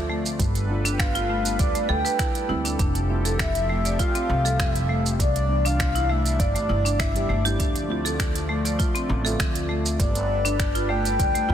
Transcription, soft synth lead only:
0.93 1.01 G5 medium
0.99 1.61 F5 medium
1.60 1.91 D5 loud
1.89 2.49 G5 loud
3.39 4.01 E5 loud
3.99 4.59 F5 loud
4.60 5.02 E5 loud
5.20 5.67 D5 loud
5.66 6.12 F5 loud
6.10 6.41 E5 loud
6.40 7.01 D5 loud
7.00 7.45 E5 medium
10.00 10.91 D5 loud
10.89 11.53 G5 loud

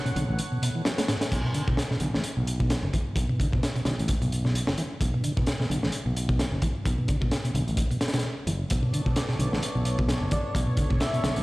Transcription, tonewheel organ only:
0.06 0.12 B2 loud
0.16 0.24 D3 medium
0.52 0.59 B2 medium
0.62 0.70 B2 medium
0.75 0.82 E3 medium
0.85 0.90 F#3 medium
0.98 1.02 A3 medium
1.09 1.17 A2 medium
1.44 1.54 B2 medium
1.55 1.63 D3 medium
1.68 1.77 B2 loud
1.91 1.97 B2 loud
2.01 2.09 D3 medium
2.37 2.43 B2 medium
2.60 2.70 B2 loud
2.93 2.98 E3 loud
3.29 3.39 B2 medium
3.40 3.48 D3 medium
3.53 3.62 B2 loud
3.76 3.82 B2 loud
3.86 3.94 D3 medium
4.22 4.28 B2 medium
4.45 4.54 B2 loud
4.78 4.83 E3 loud
5.14 5.24 B2 medium
5.24 5.32 D3 medium
5.37 5.46 B2 loud
5.60 5.66 B2 loud
5.70 5.78 D3 medium
6.06 6.13 B2 medium
6.29 6.39 B2 loud
6.62 6.67 E3 loud
6.98 7.08 B2 medium
7.08 7.17 D3 medium
7.21 7.31 B2 loud
7.45 7.51 B2 loud
7.54 7.63 D3 medium
7.91 7.97 B2 medium
8.14 8.23 B2 loud
8.47 8.52 E3 loud
8.83 8.93 B2 medium
8.93 9.01 D3 medium
9.06 9.16 B2 loud
9.29 9.35 B2 loud
9.39 9.48 D3 medium
9.75 9.82 B2 medium
9.98 10.08 B2 loud
10.31 10.36 E3 loud
10.67 10.77 B2 medium
10.78 10.86 D3 medium
10.90 11.00 B2 loud
11.13 11.20 B2 loud
11.24 11.32 D3 medium

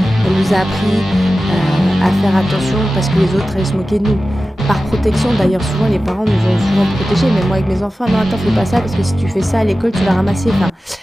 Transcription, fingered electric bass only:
0.04 0.23 A1 loud
0.24 0.43 G1 loud
0.44 0.56 F#1 medium
0.57 1.07 G1 loud
1.12 1.36 F#1 medium
1.38 1.57 G1 loud
1.59 1.77 D2 loud
1.79 2.03 F#1 medium
2.05 2.43 G1 medium
2.46 2.58 D2 medium
2.59 2.71 C2 loud
2.72 3.10 C#1 medium
3.13 3.25 E1 medium
3.27 3.38 C#1 medium
3.39 3.58 C#1 medium
3.60 3.90 C#1 medium
4.06 4.44 C#1 medium
4.59 4.71 C#1 loud
4.72 4.91 C#1 medium
4.93 5.12 C#1 medium
5.14 5.26 D1 loud
5.26 5.38 C#1 loud
5.40 muted fingered electric bass stroke soft
5.61 5.79 D1 loud
5.80 6.04 C#1 medium
6.27 6.58 A1 loud
6.61 6.92 G1 loud
6.94 7.13 C#1 loud
7.14 7.38 E1 loud
7.40 7.78 C#1 medium
8.08 8.46 F#1 loud
8.49 8.61 A1 loud
8.62 8.74 F#1 medium
8.75 8.94 F#1 medium
8.96 9.27 F#1 medium
9.42 9.80 F#1 medium
9.96 10.08 F#1 loud
10.10 10.28 F#1 medium
10.30 10.49 F#1 medium
10.51 10.62 G1 loud
10.63 10.70 F#1 loud

